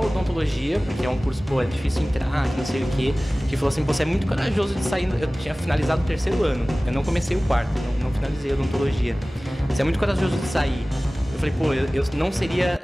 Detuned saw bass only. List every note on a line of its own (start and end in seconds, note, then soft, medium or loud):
0.00 0.58 G#1 medium
0.75 0.84 G#1 medium
1.12 1.20 G#2 medium
1.85 2.51 C#2 medium
2.82 2.98 G#1 loud
3.06 3.32 G#1 medium
3.31 3.38 C#2 medium
3.41 3.72 C2 loud
3.79 4.45 C2 medium
4.62 4.71 C2 medium
5.00 5.07 G1 medium
5.72 6.30 C2 medium
6.31 6.41 A#1 medium
6.45 7.05 G1 medium
7.04 7.13 D#2 medium
7.28 7.59 G#1 medium
7.66 8.32 G#1 medium
8.49 8.59 G#1 medium
8.87 8.94 G#2 loud
9.59 10.25 C#2 medium
10.56 10.72 G#1 loud
10.80 11.06 G#1 medium
11.05 11.12 C#2 medium
11.16 11.47 C2 medium
11.53 12.19 C2 medium
12.36 12.46 C2 medium